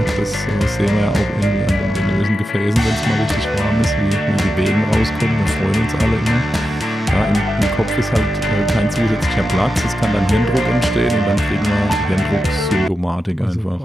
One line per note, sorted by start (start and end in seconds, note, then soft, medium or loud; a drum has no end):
0.00 0.31 G2 medium
0.00 0.34 B4 medium
0.05 0.31 G1 medium
0.05 0.31 D3 medium
0.05 0.32 G3 medium
0.05 0.32 B3 medium
0.05 0.33 D4 medium
0.05 kick loud
0.05 closed hi-hat medium
0.09 snare loud
0.32 0.58 G1 medium
0.32 0.58 G2 medium
0.32 0.58 D3 medium
0.32 0.59 G3 medium
0.32 0.59 B3 medium
0.32 0.59 D4 medium
0.32 0.60 C#5 medium
0.32 closed hi-hat medium
0.49 snare soft
0.60 0.86 A#1 medium
0.60 0.86 A#2 medium
0.60 0.86 D3 medium
0.60 0.87 F3 medium
0.60 0.87 A#3 medium
0.60 0.88 D4 medium
0.60 0.86 C5 medium
0.60 kick loud
0.60 closed hi-hat medium
0.86 1.12 A#1 medium
0.86 1.13 A#2 medium
0.86 1.13 D3 medium
0.86 1.13 F3 medium
0.86 1.14 A#3 medium
0.86 1.14 D4 medium
0.86 1.15 D5 medium
0.86 closed hi-hat medium
1.14 1.40 A#1 medium
1.14 1.41 A#2 medium
1.14 1.41 D3 medium
1.14 1.42 F3 medium
1.14 1.42 A#3 medium
1.14 1.42 D4 loud
1.14 1.41 C5 medium
1.14 kick medium
1.14 snare medium
1.14 closed hi-hat medium
1.41 1.66 G#1 medium
1.41 1.67 A#2 medium
1.41 1.68 D3 medium
1.41 1.68 F3 medium
1.41 1.68 A#3 medium
1.41 1.68 D4 medium
1.41 1.70 D5 medium
1.41 closed hi-hat medium
1.69 1.93 A1 medium
1.69 1.94 A2 medium
1.69 1.95 E3 medium
1.69 1.95 A3 medium
1.69 1.95 C#4 medium
1.69 1.96 E4 loud
1.69 2.47 C#5 medium
1.69 kick loud
1.69 closed hi-hat medium
1.94 2.19 A1 medium
1.94 2.21 A2 medium
1.94 2.21 E3 medium
1.94 2.22 A3 medium
1.94 2.22 C#4 medium
1.94 2.23 E4 loud
1.94 closed hi-hat medium
2.22 2.47 A2 medium
2.22 2.47 E3 medium
2.22 2.47 A3 medium
2.22 2.48 C#4 medium
2.22 2.48 E4 medium
2.48 2.74 A2 medium
2.48 2.75 E3 medium
2.48 2.75 A3 medium
2.48 2.75 C#4 medium
2.48 2.75 E4 medium
2.76 3.01 D2 medium
2.76 3.02 D3 medium
2.76 3.02 F#3 medium
2.76 3.03 A3 medium
2.76 3.03 D4 loud
2.76 3.06 F#4 loud
2.76 2.90 F#5 medium
2.76 kick loud
2.76 closed hi-hat medium
2.76 crash loud
2.90 3.05 E5 medium
3.02 3.28 D2 medium
3.02 3.30 D3 medium
3.02 3.30 F#3 medium
3.02 3.30 A3 medium
3.02 3.31 D4 medium
3.02 3.19 F#5 medium
3.02 closed hi-hat medium
3.06 3.31 F#4 loud
3.19 3.31 E5 medium
3.29 3.81 D2 medium
3.29 3.57 D3 medium
3.29 3.58 F#3 medium
3.29 3.58 A3 medium
3.29 3.58 D4 loud
3.29 3.59 F#4 loud
3.29 3.44 D5 medium
3.29 kick medium
3.29 snare loud
3.29 closed hi-hat medium
3.44 3.59 B4 medium
3.58 3.82 D3 medium
3.58 3.83 F#3 medium
3.58 3.83 A3 medium
3.58 3.84 D4 medium
3.58 3.86 F#4 medium
3.58 3.85 D5 medium
3.58 closed hi-hat medium
3.83 4.09 D2 medium
3.83 4.11 D3 medium
3.83 4.10 F#3 medium
3.83 4.11 A3 medium
3.83 4.12 D4 medium
3.83 4.13 F#4 medium
3.83 4.90 D5 medium
3.83 kick loud
3.83 closed hi-hat medium
4.10 4.36 D2 medium
4.10 4.37 D3 medium
4.10 4.37 F#3 medium
4.10 4.38 A3 loud
4.10 4.39 D4 loud
4.10 4.38 F#4 loud
4.10 closed hi-hat medium
4.38 4.63 D2 medium
4.38 4.64 D3 medium
4.38 4.64 F#3 medium
4.38 4.64 A3 medium
4.38 4.66 D4 medium
4.38 4.67 F#4 medium
4.38 kick loud
4.38 snare loud
4.38 closed hi-hat medium
4.65 4.90 D2 medium
4.65 4.91 D3 medium
4.65 4.91 F#3 medium
4.65 4.92 A3 medium
4.65 4.93 D4 medium
4.65 4.94 F#4 medium
4.65 closed hi-hat medium
4.92 5.17 D2 medium
4.92 5.17 D3 medium
4.92 5.17 F#3 medium
4.92 5.17 A3 medium
4.92 5.19 D4 medium
4.92 5.22 F#4 loud
4.92 kick loud
4.92 closed hi-hat medium
5.18 5.44 D2 medium
5.18 5.43 D3 medium
5.18 5.44 F#3 medium
5.18 5.44 A3 medium
5.18 5.46 D4 medium
5.18 closed hi-hat medium
5.23 5.49 F#4 loud
5.45 5.71 D2 medium
5.45 5.71 D3 medium
5.45 5.71 F#3 loud
5.45 5.72 A3 medium
5.45 5.74 D4 loud
5.45 kick loud
5.45 closed hi-hat medium
5.49 5.73 F#3 medium
5.49 5.75 F#4 loud
5.49 snare loud
5.72 5.98 D2 medium
5.72 5.98 D3 medium
5.72 5.98 F#3 medium
5.72 5.99 A3 medium
5.72 6.00 D4 medium
5.72 closed hi-hat medium
5.76 6.01 F#4 medium
5.99 6.24 D2 medium
5.99 6.25 D3 medium
5.99 6.25 F#3 medium
5.99 6.26 A3 medium
5.99 6.26 D4 medium
5.99 6.29 F#4 loud
5.99 kick loud
5.99 closed hi-hat medium
6.26 6.51 D2 medium
6.26 6.51 D3 loud
6.26 6.52 F#3 loud
6.26 6.53 A3 loud
6.26 6.53 D4 loud
6.26 6.56 F#4 medium
6.26 closed hi-hat medium
6.53 6.78 D2 medium
6.53 6.80 D3 medium
6.53 6.80 F#3 medium
6.53 6.80 A3 medium
6.53 6.82 D4 medium
6.53 kick loud
6.53 snare loud
6.53 closed hi-hat medium
6.57 6.83 F#4 medium
6.81 7.05 A2 medium
6.81 7.06 D3 medium
6.81 7.06 F#3 medium
6.81 7.06 A3 medium
6.81 7.10 D4 medium
6.81 7.07 F#4 loud
6.81 closed hi-hat medium
7.07 7.32 G1 medium
7.07 7.33 G2 loud
7.07 7.33 D3 medium
7.07 7.34 G3 loud
7.07 7.34 B3 loud
7.07 7.36 D4 loud
7.07 7.35 G4 loud
7.07 7.21 F#5 medium
7.07 kick loud
7.07 closed hi-hat medium
7.24 7.34 E5 medium
7.33 7.58 G1 medium
7.33 7.60 G2 medium
7.33 7.61 D3 medium
7.33 7.61 G3 medium
7.33 7.61 B3 medium
7.33 7.62 D4 medium
7.33 7.61 G4 loud
7.33 7.47 F#5 medium
7.33 closed hi-hat medium
7.47 7.61 E5 medium
7.61 8.11 G1 medium
7.61 7.87 G2 medium
7.61 7.88 D3 medium
7.61 7.88 G3 medium
7.61 7.88 B3 medium
7.61 7.90 D4 loud
7.61 7.90 G4 loud
7.61 7.76 D5 medium
7.61 kick loud
7.61 snare loud
7.61 closed hi-hat medium
7.76 7.88 B4 medium
7.88 8.15 G2 medium
7.88 8.15 D3 medium
7.88 8.15 G3 medium
7.88 8.16 B3 medium
7.88 8.17 D4 medium
7.88 8.15 G4 medium
7.88 8.14 D5 medium
7.88 closed hi-hat medium
8.15 8.40 G1 medium
8.15 8.41 G2 medium
8.15 8.41 D3 medium
8.15 8.42 G3 medium
8.15 8.42 B3 medium
8.15 8.44 D4 medium
8.15 8.42 G4 medium
8.15 9.19 D5 medium
8.15 kick loud
8.15 closed hi-hat medium
8.42 8.66 G1 medium
8.42 8.68 G2 medium
8.42 8.68 D3 loud
8.42 8.69 G3 medium
8.42 8.69 B3 loud
8.42 8.71 D4 loud
8.42 8.71 G4 loud
8.42 closed hi-hat medium
8.69 8.93 G1 medium
8.69 8.94 G2 medium
8.69 8.95 D3 medium
8.69 8.95 G3 medium
8.69 8.95 B3 loud
8.69 8.96 D4 medium
8.69 8.97 G4 medium
8.69 kick loud
8.69 snare loud
8.69 closed hi-hat medium
8.95 9.19 G1 medium
8.95 9.20 G2 medium
8.95 9.21 D3 medium
8.95 9.21 G3 medium
8.95 9.21 B3 medium
8.95 9.24 D4 medium
8.95 9.22 G4 loud
8.95 closed hi-hat medium
9.21 9.47 A#1 loud
9.21 9.47 A#2 medium
9.21 9.47 D3 medium
9.21 9.48 F3 loud
9.21 9.48 A#3 medium
9.21 9.49 D4 loud
9.21 kick loud
9.21 closed hi-hat medium
9.26 9.51 F4 loud
9.49 9.73 A#1 medium
9.49 9.75 A#2 medium
9.49 9.75 D3 medium
9.49 9.76 F3 medium
9.49 9.76 A#3 medium
9.49 9.78 D4 medium
9.49 9.78 F4 medium
9.49 closed hi-hat medium
9.76 10.00 A#1 medium
9.76 10.01 A#2 medium
9.76 10.02 D3 loud
9.76 10.03 F3 loud
9.76 10.03 A#3 loud
9.76 10.04 D4 loud
9.76 10.05 F4 medium
9.76 kick medium
9.76 snare loud
9.76 closed hi-hat medium
10.02 10.26 A#1 medium
10.02 10.29 A#2 medium
10.02 10.30 D3 medium
10.02 10.30 F3 medium
10.02 10.30 A#3 medium
10.02 10.31 D4 medium
10.02 closed hi-hat medium
10.06 10.31 F4 medium
10.29 10.53 A#1 medium
10.29 10.55 A#2 medium
10.29 10.56 D3 medium
10.29 10.56 F3 medium
10.29 10.57 A#3 medium
10.29 10.58 D4 medium
10.29 10.57 F4 medium
10.29 10.43 A4 medium
10.29 kick loud
10.29 closed hi-hat medium
10.44 10.53 A#4 medium
10.53 10.79 A#1 medium
10.53 10.82 A#2 medium
10.53 10.83 D3 medium
10.53 10.69 C5 medium
10.53 closed hi-hat medium
10.58 10.83 F3 loud
10.58 10.84 A#3 loud
10.58 10.84 D4 loud
10.58 10.85 F4 loud
10.69 10.81 D5 medium
10.82 11.07 A#1 medium
10.82 11.09 A#2 medium
10.82 11.09 D3 medium
10.82 11.10 F3 medium
10.82 11.10 A#3 medium
10.82 11.11 D4 medium
10.82 11.34 D5 medium
10.82 kick loud
10.82 snare loud
10.82 closed hi-hat medium
10.86 11.11 F4 medium
11.07 11.33 F2 medium
11.07 11.35 A#2 medium
11.07 11.35 D3 medium
11.07 11.36 F3 medium
11.07 11.36 A#3 medium
11.07 closed hi-hat medium
11.12 11.38 D4 medium
11.12 11.36 F4 medium
11.36 11.61 D2 loud
11.36 11.64 D3 medium
11.36 11.65 F#3 loud
11.36 11.65 A3 medium
11.36 11.66 D4 loud
11.36 11.66 F#4 loud
11.36 kick loud
11.36 closed hi-hat medium
11.61 11.86 D2 medium
11.61 11.90 D3 medium
11.61 closed hi-hat medium
11.66 11.91 F#3 medium
11.66 11.92 A3 medium
11.66 11.92 D4 medium
11.66 11.93 F#4 medium
11.90 12.40 D2 medium
11.90 12.17 D3 medium
11.90 12.18 F#3 loud
11.90 12.19 A3 medium
11.90 12.19 D4 loud
11.90 12.20 F#4 loud
11.90 12.03 A5 medium
11.90 kick loud
11.90 snare loud
11.90 closed hi-hat medium
12.05 12.17 F#5 medium
12.17 12.44 D3 medium
12.17 12.44 F#3 medium
12.17 12.44 A3 medium
12.17 12.45 D4 medium
12.17 12.46 F#4 medium
12.17 12.31 E5 medium
12.17 closed hi-hat medium
12.31 12.44 D5 medium
12.44 12.68 D2 medium
12.44 12.69 D3 medium
12.44 12.70 F#3 medium
12.44 12.71 A3 medium
12.44 12.72 D4 medium
12.44 12.73 F#4 loud
12.44 12.57 B4 medium
12.44 kick loud
12.44 closed hi-hat medium
12.58 12.72 A4 medium
12.69 12.88 D2 medium
12.69 12.88 D3 medium
12.69 12.88 F#3 loud
12.69 12.88 A3 loud
12.69 12.88 D4 loud
12.69 12.84 F#4 medium
12.69 closed hi-hat medium
12.74 12.88 F#4 loud
12.84 12.88 E4 medium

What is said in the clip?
Äh, das äh, sehen wir ja auch irgendwie an den venösen Gefäßen, wenn es mal richtig warm ist, wie, wie die Venen rauskommen. Wir freuen uns alle immer. Ja, im, im Kopf ist halt äh, kein zusätzlicher Platz. Es kann dann Hirndruck entstehen und dann kriegen wir Hirndrucksymptomatik also einfach.